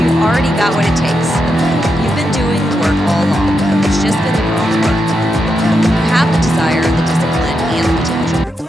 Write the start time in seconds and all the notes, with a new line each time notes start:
0.00 E2 B2 E3
0.26 E2 B2 E3
0.51 E2 B2 E3
0.77 E2 B2 E3
1.01 E2 B2 E3
1.27 E2 B2 E3
1.52 E2 B2 E3
1.78 E2 B2 E3
2.04 G2 D3 G3
2.30 G2 D3 G3
2.55 G2 D3 G3
2.80 G2 D3 G3
3.06 G2 D3 G3
3.32 G2 D3 G3
3.57 G2 D3 G3
3.84 G2 D3 G3
4.10 A2 E3 A3
4.35 A2 E3 A3
4.60 A2 E3 A3
4.87 A2 E3 A3
5.12 A2 E3 A3
5.39 A2 E3 A3
5.65 A2 E3 A3
5.91 A2 E3 A3
6.17 E2 B2 E3
6.42 E2 B2 E3
6.67 E2 B2 E3
6.93 E2 B2 E3
7.20 E2 B2 E3
7.44 E2 B2 E3
7.71 E2 B2 E3
7.96 E2 B2 E3
8.22 E2 B2 E3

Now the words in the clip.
you've already got what it takes. You've been doing the work all along. It's just been the wrong work. You have the desire, the discipline, and the potential.